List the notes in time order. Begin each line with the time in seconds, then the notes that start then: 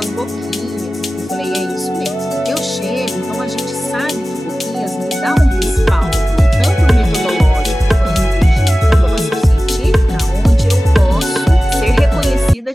Already playing: F#2 E3 A3 C#4 E4 F#4 G#4, downlifter
0.02 open hi-hat, shaker
0.17 shaker
0.28 shaker
0.42 shaker
0.53 open hi-hat, shaker
0.68 shaker
0.78 shaker
0.94 shaker
1.03 open hi-hat, shaker
1.18 shaker
1.29 F#2 C#3 F#3 B3 C#4 A4 F#5, shaker
1.44 F#4, shaker
1.55 open hi-hat, shaker
1.69 A4, shaker
1.80 shaker
1.95 F#5, shaker
2.05 E5, open hi-hat, shaker
2.19 shaker
2.31 C#5, shaker
2.45 open hi-hat, shaker
2.56 B4, open hi-hat, shaker
2.71 shaker
2.82 C#5, shaker
2.97 shaker
3.08 F#4, open hi-hat, shaker
3.23 shaker
3.33 C#5, shaker
3.48 shaker
3.58 B4, open hi-hat, shaker
3.74 shaker
3.84 C#5, shaker
3.99 shaker
4.09 F#4, open hi-hat, shaker
4.25 shaker
4.35 shaker
4.49 C#5, shaker
4.60 open hi-hat, shaker
4.74 F#5, shaker
4.87 shaker
5.00 C#5, shaker
5.11 F#5, open hi-hat, shaker
5.26 C#4, shaker
5.37 F#1 E3 A3 G#5, kick, shaker
5.51 F#4, shaker
5.62 A3 E4 G#4, open hi-hat, shaker
5.76 F#1 A4, shaker
5.87 E5, kick, cross-stick, shaker
6.02 A3 E4 G#4 F#5, mid tom, shaker
6.13 F#1, open hi-hat, shaker
6.27 shaker
6.38 A3 E4 F#4 C#5 E5, kick, shaker
6.52 F#2, open hi-hat, shaker
6.64 B4 F#5, open hi-hat, shaker
6.78 C#2, shaker
6.89 A3 E4 G#4, kick, cross-stick, shaker
7.03 E1, mid tom, shaker
7.14 F#4 F#5, open hi-hat, shaker
7.29 A3 E4 G#4, cross-stick, shaker
7.40 F#1 C#5, kick, shaker
7.55 shaker
7.65 A3 E4 G#4 B4, open hi-hat, shaker
7.80 F#1, shaker
7.90 C#5 E5, kick, cross-stick, shaker
8.05 A3 E4 G#4, mid tom, shaker
8.16 F#1 F#4, open hi-hat, shaker
8.31 shaker
8.41 A3 E4 F#4 F#5, kick, mid tom, shaker
8.56 F#2 C#5, shaker
8.67 E5, open hi-hat, shaker
8.81 C#2 A4, shaker
8.92 A3 E4 G#4, kick, cross-stick, shaker
9.07 E1 A4, shaker
9.18 open hi-hat, mid tom, shaker
9.32 A3 E4 G#4 F#5, cross-stick, shaker
9.43 F#1 C#3 B3 A4, kick, shaker
9.58 F#4, shaker
9.68 B3 C#4 A4, open hi-hat, shaker
9.83 F#1 A4, shaker
9.94 kick, cross-stick, shaker
10.09 B3 C#4 A4 F#5, mid tom, shaker
10.19 F#1, open hi-hat, shaker
10.35 shaker
10.45 B3 C#4 F#4 C#5, kick, shaker
10.59 F#2, open hi-hat, shaker
10.70 B4, open hi-hat, shaker
10.85 C#2, shaker
10.96 B3 C#4 A4 C#5, kick, cross-stick, shaker
11.10 E1, mid tom, shaker
11.21 F#4 F#5, open hi-hat, shaker
11.36 B3 C#4 A4, cross-stick, shaker
11.47 F#1 C#5, kick, shaker
11.61 shaker
11.72 B3 C#4 A4 B4, open hi-hat, shaker
11.86 F#1, shaker
11.97 C#5 E5, kick, cross-stick, shaker
12.12 B3 C#4 A4, mid tom, shaker
12.23 F#1 F#4 C#5, open hi-hat, shaker
12.37 shaker
12.48 B3 C#4 F#4, kick, mid tom, shaker